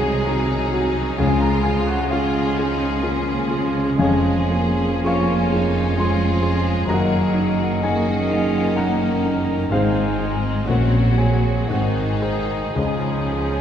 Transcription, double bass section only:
0, 0, Header, 1, 2, 480
1, 0, Start_track
1, 0, Key_signature, -5, "major"
1, 0, Tempo, 921659
1, 615, Time_signature, 3, 2, 24, 8
1, 1574, Tempo, 960000
1, 2054, Tempo, 1065719
1, 2534, Tempo, 937500
1, 3014, Tempo, 886263
1, 3494, Tempo, 949367
1, 5414, Tempo, 1025641
1, 5894, Tempo, 1084991
1, 6739, End_track
2, 0, Start_track
2, 0, Title_t, "Double bass section"
2, 0, Program_c, 0, 48
2, 0, Note_on_c, 0, 36, 51
2, 596, Note_off_c, 0, 36, 0
2, 615, Note_on_c, 0, 37, 54
2, 2034, Note_off_c, 0, 37, 0
2, 2048, Note_on_c, 0, 29, 58
2, 3469, Note_off_c, 0, 29, 0
2, 3494, Note_on_c, 0, 30, 57
2, 4907, Note_off_c, 0, 30, 0
2, 4925, Note_on_c, 0, 32, 52
2, 5403, Note_off_c, 0, 32, 0
2, 5417, Note_on_c, 0, 34, 50
2, 5888, Note_on_c, 0, 32, 47
2, 5895, Note_off_c, 0, 34, 0
2, 6366, Note_off_c, 0, 32, 0
2, 6366, Note_on_c, 0, 37, 45
2, 6739, Note_off_c, 0, 37, 0
2, 6739, End_track
0, 0, End_of_file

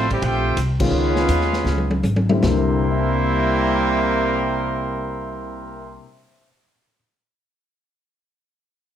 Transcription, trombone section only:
0, 0, Header, 1, 2, 480
1, 0, Start_track
1, 0, Tempo, 349040
1, 1271, Time_signature, 4, 2, 24, 8
1, 1271, Tempo, 370599
1, 2711, Tempo, 398406
1, 11048, End_track
2, 0, Start_track
2, 0, Title_t, "Trombone section"
2, 0, Program_c, 0, 61
2, 0, Note_on_c, 0, 53, 85
2, 0, Note_on_c, 0, 57, 86
2, 0, Note_on_c, 0, 60, 89
2, 138, Note_on_c, 0, 45, 76
2, 138, Note_on_c, 0, 48, 74
2, 140, Note_on_c, 0, 55, 73
2, 145, Note_off_c, 0, 57, 0
2, 148, Note_off_c, 0, 60, 0
2, 150, Note_off_c, 0, 53, 0
2, 293, Note_off_c, 0, 45, 0
2, 293, Note_off_c, 0, 48, 0
2, 295, Note_off_c, 0, 55, 0
2, 323, Note_on_c, 0, 60, 96
2, 330, Note_on_c, 0, 57, 94
2, 332, Note_on_c, 0, 67, 103
2, 793, Note_off_c, 0, 60, 0
2, 797, Note_off_c, 0, 57, 0
2, 797, Note_off_c, 0, 67, 0
2, 1122, Note_on_c, 0, 65, 101
2, 1131, Note_on_c, 0, 56, 96
2, 1133, Note_on_c, 0, 59, 94
2, 2669, Note_off_c, 0, 65, 0
2, 2674, Note_off_c, 0, 56, 0
2, 2674, Note_off_c, 0, 59, 0
2, 3182, Note_on_c, 0, 58, 119
2, 3184, Note_on_c, 0, 64, 117
2, 3185, Note_on_c, 0, 55, 109
2, 3189, Note_on_c, 0, 48, 114
2, 7449, Note_off_c, 0, 58, 0
2, 7452, Note_off_c, 0, 64, 0
2, 7453, Note_off_c, 0, 55, 0
2, 7456, Note_off_c, 0, 48, 0
2, 11048, End_track
0, 0, End_of_file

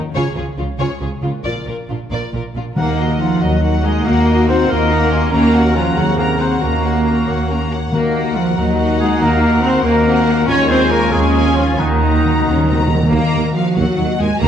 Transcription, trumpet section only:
0, 0, Header, 1, 2, 480
1, 0, Start_track
1, 0, Tempo, 436999
1, 159, Time_signature, 6, 3, 24, 8
1, 3521, Tempo, 428571
1, 11681, Tempo, 434468
1, 16083, End_track
2, 0, Start_track
2, 0, Title_t, "Trumpet section"
2, 0, Program_c, 0, 61
2, 3042, Note_on_c, 0, 70, 69
2, 3485, Note_off_c, 0, 70, 0
2, 3510, Note_on_c, 0, 65, 58
2, 3749, Note_off_c, 0, 65, 0
2, 3753, Note_on_c, 0, 66, 61
2, 4233, Note_off_c, 0, 66, 0
2, 4234, Note_on_c, 0, 68, 73
2, 4470, Note_on_c, 0, 70, 85
2, 4475, Note_off_c, 0, 68, 0
2, 4943, Note_on_c, 0, 72, 82
2, 4950, Note_off_c, 0, 70, 0
2, 5180, Note_on_c, 0, 70, 93
2, 5181, Note_off_c, 0, 72, 0
2, 5873, Note_off_c, 0, 70, 0
2, 5886, Note_on_c, 0, 70, 86
2, 6363, Note_off_c, 0, 70, 0
2, 6371, Note_on_c, 0, 65, 81
2, 6613, Note_on_c, 0, 66, 74
2, 6616, Note_off_c, 0, 65, 0
2, 6847, Note_on_c, 0, 70, 72
2, 6858, Note_off_c, 0, 66, 0
2, 7094, Note_on_c, 0, 72, 77
2, 7097, Note_off_c, 0, 70, 0
2, 7335, Note_on_c, 0, 70, 69
2, 7342, Note_off_c, 0, 72, 0
2, 8536, Note_off_c, 0, 70, 0
2, 8801, Note_on_c, 0, 70, 79
2, 9253, Note_off_c, 0, 70, 0
2, 9288, Note_on_c, 0, 65, 59
2, 9397, Note_off_c, 0, 65, 0
2, 9527, Note_on_c, 0, 66, 67
2, 10000, Note_off_c, 0, 66, 0
2, 10001, Note_on_c, 0, 68, 82
2, 10239, Note_on_c, 0, 70, 85
2, 10241, Note_off_c, 0, 68, 0
2, 10711, Note_off_c, 0, 70, 0
2, 10715, Note_on_c, 0, 72, 81
2, 10956, Note_on_c, 0, 70, 99
2, 10959, Note_off_c, 0, 72, 0
2, 11664, Note_off_c, 0, 70, 0
2, 11667, Note_on_c, 0, 73, 102
2, 11899, Note_on_c, 0, 72, 110
2, 11908, Note_off_c, 0, 73, 0
2, 12134, Note_on_c, 0, 70, 92
2, 12148, Note_off_c, 0, 72, 0
2, 12374, Note_on_c, 0, 68, 87
2, 12381, Note_off_c, 0, 70, 0
2, 12868, Note_off_c, 0, 68, 0
2, 12869, Note_on_c, 0, 65, 87
2, 13109, Note_on_c, 0, 63, 77
2, 13112, Note_off_c, 0, 65, 0
2, 14333, Note_off_c, 0, 63, 0
2, 16083, End_track
0, 0, End_of_file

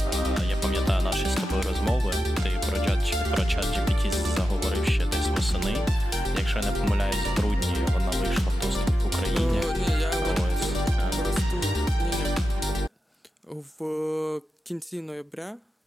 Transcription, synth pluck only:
0, 0, Header, 1, 2, 480
1, 0, Start_track
1, 0, Key_signature, -2, "minor"
1, 0, Tempo, 500000
1, 1799, Time_signature, 4, 2, 24, 8
1, 12361, End_track
2, 0, Start_track
2, 0, Title_t, "Synth pluck"
2, 0, Program_c, 0, 84
2, 0, Note_on_c, 0, 75, 100
2, 1079, Note_on_c, 0, 79, 111
2, 1144, Note_off_c, 0, 75, 0
2, 1798, Note_on_c, 0, 81, 113
2, 1821, Note_off_c, 0, 79, 0
2, 2037, Note_on_c, 0, 79, 111
2, 2046, Note_off_c, 0, 81, 0
2, 2145, Note_off_c, 0, 79, 0
2, 2277, Note_on_c, 0, 77, 111
2, 2758, Note_on_c, 0, 79, 107
2, 2773, Note_off_c, 0, 77, 0
2, 2866, Note_off_c, 0, 79, 0
2, 2998, Note_on_c, 0, 77, 105
2, 3680, Note_off_c, 0, 77, 0
2, 3717, Note_on_c, 0, 74, 99
2, 4164, Note_off_c, 0, 74, 0
2, 4920, Note_on_c, 0, 79, 95
2, 5640, Note_on_c, 0, 81, 113
2, 5661, Note_off_c, 0, 79, 0
2, 5748, Note_off_c, 0, 81, 0
2, 5879, Note_on_c, 0, 79, 98
2, 6119, Note_on_c, 0, 77, 97
2, 6126, Note_off_c, 0, 79, 0
2, 6565, Note_off_c, 0, 77, 0
2, 6600, Note_on_c, 0, 82, 112
2, 6827, Note_off_c, 0, 82, 0
2, 6839, Note_on_c, 0, 82, 112
2, 7521, Note_off_c, 0, 82, 0
2, 7558, Note_on_c, 0, 77, 91
2, 8005, Note_off_c, 0, 77, 0
2, 9241, Note_on_c, 0, 79, 100
2, 9463, Note_off_c, 0, 79, 0
2, 9482, Note_on_c, 0, 77, 109
2, 9721, Note_on_c, 0, 79, 110
2, 9728, Note_off_c, 0, 77, 0
2, 10402, Note_off_c, 0, 79, 0
2, 10441, Note_on_c, 0, 79, 106
2, 10922, Note_on_c, 0, 82, 109
2, 10935, Note_off_c, 0, 79, 0
2, 11029, Note_off_c, 0, 82, 0
2, 11162, Note_on_c, 0, 82, 101
2, 11401, Note_on_c, 0, 79, 114
2, 11408, Note_off_c, 0, 82, 0
2, 11623, Note_off_c, 0, 79, 0
2, 11641, Note_on_c, 0, 79, 116
2, 12347, Note_off_c, 0, 79, 0
2, 12361, End_track
0, 0, End_of_file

